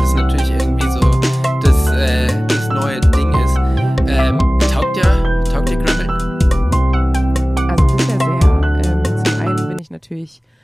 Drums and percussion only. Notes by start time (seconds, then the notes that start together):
0.38 closed hi-hat
0.60 cross-stick, closed hi-hat
0.81 closed hi-hat
1.02 kick, closed hi-hat
1.13 closed hi-hat
1.23 snare, clap
1.33 closed hi-hat
1.44 cross-stick, closed hi-hat
1.65 kick, closed hi-hat
2.08 closed hi-hat
2.29 cross-stick, closed hi-hat
2.50 snare, clap, closed hi-hat
2.82 closed hi-hat
3.02 kick, closed hi-hat
3.13 cross-stick, closed hi-hat
3.98 kick, cross-stick
4.40 kick
4.61 snare, clap
4.82 cross-stick
5.03 kick, closed hi-hat
5.46 closed hi-hat
5.67 cross-stick, closed hi-hat
5.88 snare, clap, closed hi-hat
6.20 closed hi-hat
6.40 kick, closed hi-hat
6.51 cross-stick, closed hi-hat
6.72 closed hi-hat
7.15 closed hi-hat
7.36 cross-stick, closed hi-hat
7.57 closed hi-hat
7.78 kick, closed hi-hat
7.89 closed hi-hat
7.99 snare, clap
8.09 closed hi-hat
8.20 cross-stick, closed hi-hat
8.41 kick, closed hi-hat
8.84 closed hi-hat
9.05 cross-stick, closed hi-hat
9.26 snare, clap, closed hi-hat
9.58 closed hi-hat